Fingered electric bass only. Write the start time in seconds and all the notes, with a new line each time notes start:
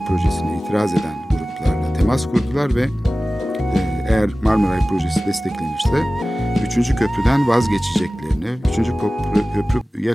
0.09 F2
0.26 E2
1.66 D#2
2.36 C2
2.71 A1
3.06 G#1
3.59 C2
4.46 G#1
4.99 D#2
5.86 F#1
6.39 A#1
7.44 muted fingered electric bass stroke
7.61 F#1
8.65 E1
9.18 G#1